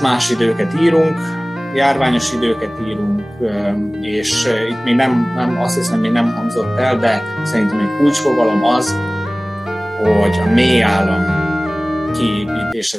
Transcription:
Already playing: A#2 F3 D4 F4 G4
0.16 F4
0.35 F3 G4
0.76 F4 A4
1.17 D4 A#4
1.56 F4 C5
1.96 D#2 D5
2.37 G4
2.77 A#2
3.18 G4
3.57 D#4
3.94 G4
4.31 A#2 A#4
4.71 F4 A4
5.11 F3
5.49 F4 C5
5.87 D4 D5
6.25 F4 D#5
6.63 G#2
6.98 F#4 A#4
7.36 D#3
7.72 F#4 C5
8.10 D#4
8.49 F#4
8.86 G2 A#4
9.26 G3 D5
9.66 F4 A4 F5
10.05 F2 A#5
10.46 G3 G5
10.85 D#4 G4 F5
11.28 D#2
11.66 D#4 D5
12.07 A#2 D#5
12.48 D#4 F5

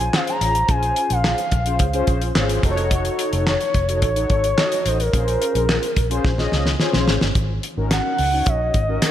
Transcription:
Already playing: G#5
0.00 closed hi-hat
0.13 C#4 F4 G#4 C5 F5, snare, clap
0.27 A#5, closed hi-hat
0.41 A1, closed hi-hat
0.55 closed hi-hat
0.69 A#1 C#4 F4 G#4 C5 G#5, kick, closed hi-hat
0.83 closed hi-hat
0.96 closed hi-hat
1.10 A#1 F5, closed hi-hat
1.24 snare, clap
1.38 closed hi-hat
1.52 A#1, kick, closed hi-hat
1.66 C#4 F4 G#4 C5, closed hi-hat
1.79 C#2, kick, closed hi-hat
1.94 C#4 F4 G#4 C5, closed hi-hat
2.07 A#1, kick, closed hi-hat
2.22 closed hi-hat
2.35 G#1 C#4 F4 G#4 C5, snare, clap
2.49 closed hi-hat
2.63 F1 D#4 F#4 A4 C5, kick, closed hi-hat
2.71 C#5
2.77 closed hi-hat
2.91 kick, closed hi-hat
3.05 closed hi-hat
3.19 closed hi-hat
3.33 F1, closed hi-hat
3.47 C#5, snare, clap
3.61 closed hi-hat
3.74 F1, kick, closed hi-hat
3.88 D#4 F#4 A4 C#5, closed hi-hat
4.02 A1 C#5, kick, closed hi-hat
4.16 D#4 F#4 A4 C#5, closed hi-hat
4.30 G#1, kick, closed hi-hat
4.44 closed hi-hat
4.57 D#4 F#4 A4 D#5, snare, clap
4.72 closed hi-hat
4.86 A1 C5, closed hi-hat
5.00 A#4, closed hi-hat
5.13 A#1 C#4 F4 G#4 C5, kick, closed hi-hat
5.28 closed hi-hat
5.42 closed hi-hat
5.55 A#1, closed hi-hat
5.69 snare, clap
5.83 closed hi-hat
5.96 A#1, kick, closed hi-hat
6.10 C#4 F4 G#4 C5, closed hi-hat
6.24 A#1, kick, snare
6.38 C#4 F4 G#4 D#5, snare
6.52 C#2, snare
6.66 snare
6.79 C#4 F4 G#4 C5, snare
6.93 A#1, snare
7.08 G#1, snare
7.21 G1, snare
7.35 G#1, kick, closed hi-hat
7.63 closed hi-hat
7.77 G#1 C#4 D#4 F#4 A#4
7.91 F#5, snare, clap, closed hi-hat
8.18 C#2, open hi-hat
8.32 C#4 D#4 F#4 C#5
8.46 A#1 D#5, kick, closed hi-hat
8.74 G#1, kick, closed hi-hat
8.88 C#4 D#4 F#4 A#4
9.02 snare, clap, closed hi-hat

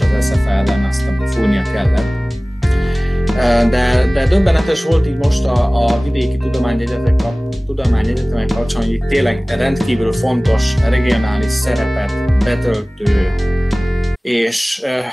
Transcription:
0.01 C2 A#3 C4 G4 D#5, kick, closed hi-hat
0.34 A4, kick, closed hi-hat
0.67 G4, snare, closed hi-hat
0.99 closed hi-hat
1.19 C4 G4 A#4 D#5
1.32 A4, closed hi-hat
1.65 C4 G4 A#4 D#5, closed hi-hat
1.84 G4, kick
1.97 A#1 A#4, snare, closed hi-hat
2.31 G1, closed hi-hat
2.62 F1 F3 F4 G4 A4, kick, closed hi-hat
2.95 G4, closed hi-hat
3.27 F4, snare, closed hi-hat
3.60 closed hi-hat
3.80 F3 F4 G4 A4
3.93 G4, kick, closed hi-hat
4.26 F3 F4 G4 A4, kick, closed hi-hat
4.46 F4, kick
4.59 F3 F4 G4 A4, snare, closed hi-hat
4.91 A#1 F3 F4 G4 A4, kick, closed hi-hat
5.23 C2 C4 G4 A#4 D#5, kick, closed hi-hat
5.56 kick, closed hi-hat
5.88 snare, closed hi-hat
6.21 closed hi-hat
6.41 C4 G4 A#4 D#5
6.54 closed hi-hat
6.86 C4 G4 A#4 D#5, closed hi-hat
7.07 kick
7.19 A#1, snare, closed hi-hat
7.53 G1, closed hi-hat
7.84 F1 F3 F4 G4 A4, kick, closed hi-hat
8.04 closed hi-hat
8.17 closed hi-hat
8.49 snare, closed hi-hat
8.82 closed hi-hat
9.01 F3 F4 G4 A4
9.15 G1, closed hi-hat
9.48 F1 F3 F4 G4 A4, closed hi-hat
9.80 G1 F3 F4 G4 A4, snare, closed hi-hat
10.13 A#1 F3 F4 G4 A4, closed hi-hat
10.44 C2 A#3 C4 G4 D#5, kick, closed hi-hat
10.77 A4, kick, closed hi-hat
11.10 G4, snare, closed hi-hat
11.43 closed hi-hat
11.62 C4 G4 A#4 D#5
11.76 A4, closed hi-hat
12.08 C4 G4 A#4 D#5, closed hi-hat
12.27 G4, kick
12.41 A#1 A#4, snare, closed hi-hat
12.74 G1, closed hi-hat
13.05 F1 F3 F4 G4 A4, kick, closed hi-hat
13.39 G4, closed hi-hat
13.71 F4, snare, closed hi-hat
14.04 closed hi-hat

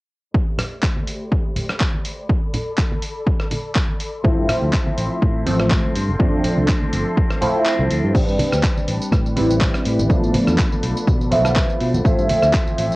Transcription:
0.34 D5, kick
0.58 cross-stick, open hi-hat, low conga, maracas
0.83 kick, clap
0.96 high conga, maracas
1.07 open hi-hat, maracas
1.20 maracas
1.32 kick
1.56 open hi-hat, high conga, low conga, maracas
1.69 cross-stick, maracas
1.80 kick, clap
1.94 high conga, maracas
2.05 open hi-hat, maracas
2.18 maracas
2.29 A4, kick
2.54 open hi-hat, low conga, maracas
2.67 maracas
2.78 kick, clap
2.91 high conga, maracas
3.02 open hi-hat, maracas
3.27 kick
3.40 cross-stick
3.51 open hi-hat, high conga, low conga, maracas
3.65 maracas
3.75 kick, clap
3.88 high conga, maracas
4.00 open hi-hat, maracas
4.13 maracas
4.24 A1 F3 A3 C4 E4 A4 E5 C6, kick
4.38 G2
4.48 F3 C4 E4 A4, cross-stick, open hi-hat, low conga, maracas
4.61 D2 C4 E4 A4
4.73 C4 E4 A4, kick, clap
4.86 high conga, maracas
4.97 A1 F3 C4 E4 A4, open hi-hat, maracas
5.10 C4 E4 A4, maracas
5.21 A2 F3 C4 E4 A4, kick
5.34 C4 E4 A4
5.46 A1 F3 A3 C4, open hi-hat, high conga, low conga, maracas
5.59 C4 E4 A4, cross-stick
5.70 F3 C4 E4 A4, kick, clap
5.83 high conga, maracas
5.94 G2 F3 C4 D4 A4, open hi-hat, maracas
6.08 G1
6.19 G1 F3 A3 C4 D4 A4, kick
6.33 F2
6.43 F3 C4 D4 A4, open hi-hat, low conga, maracas
6.56 C2 C4 D4 A4, high conga, maracas
6.68 F3 C4 D4 A4, kick, clap, maracas
6.81 high conga, maracas
6.92 G1 F3 C4 D4 A4, open hi-hat, maracas
7.05 C4 D4 A4
7.16 F3 C4 D4 A4, kick
7.29 C4 D4 A4, cross-stick
7.41 F3 A3 C4 E4, open hi-hat, high conga, low conga, maracas
7.54 C4 D4 A4, maracas
7.66 F3 C4 D4 A4, clap, maracas
7.79 C2, high conga, maracas
7.90 D2 F3 C4 D4 A4, open hi-hat, maracas
8.03 G2, maracas
8.14 A1 G3 C4 D4 B4 G5, kick, crash, tambourine
8.28 G2, tambourine
8.38 C4 D4 G4 B4, open hi-hat, high conga, low conga, maracas
8.51 D2 D4 G4 B4, cross-stick, tambourine
8.63 C4 D4 B4, kick, clap, tambourine
8.76 D4 G4 B4, tambourine, high conga, maracas
8.87 A1 C4 D4 G4 B4, open hi-hat
9.00 D4 G4 B4, tambourine
9.12 A2, kick, cross-stick, tambourine, high conga, maracas
9.26 tambourine
9.36 A1 G3 C4 D4 E4 G4 B4, open hi-hat, low conga, maracas
9.49 D4 G4 B4, tambourine, high conga, maracas
9.60 C4 D4 G4 B4, kick, clap, tambourine
9.74 cross-stick, tambourine
9.85 A2 C4 D4 G4 B4, open hi-hat
9.98 A1, tambourine, high conga, maracas
10.09 F3 A3 B3 D4 F4 A4 B4 B5, kick, tambourine
10.23 A2, tambourine
10.33 A3 D4 F4 B4, open hi-hat, high conga, low conga, maracas
10.47 E2 D4 F4 B4, cross-stick, tambourine
10.58 B4, kick, clap, tambourine
10.71 D4 F4 B4, tambourine, high conga, maracas
10.82 B1 A3 D4 F4 B4, open hi-hat, maracas
10.95 D4 F4 B4, tambourine
11.07 B2, kick, tambourine, high conga, maracas
11.21 tambourine
11.31 B1 F3 A3 B3 D4 F4 B4 E5, open hi-hat, low conga, maracas
11.44 D4 F4 B4, cross-stick, tambourine, high conga, maracas
11.56 kick, clap, tambourine
11.69 D4 F4 B4, tambourine
11.80 B2 A3 D4 F4 B4, open hi-hat
11.93 B1, tambourine, high conga, maracas
12.04 A1 F3 A3 C4 E4 F4 C5 E5, kick, tambourine
12.18 G2, tambourine
12.29 A3 E4 F4 C5, open hi-hat, high conga, low conga, maracas
12.42 D2 E4 F4 C5, cross-stick, tambourine
12.53 E4 F4 C5, kick, clap, tambourine
12.66 E4 F4 C5, tambourine, high conga, maracas
12.77 A1 A3 E4 F4 C5, open hi-hat
12.90 F4 C5, tambourine

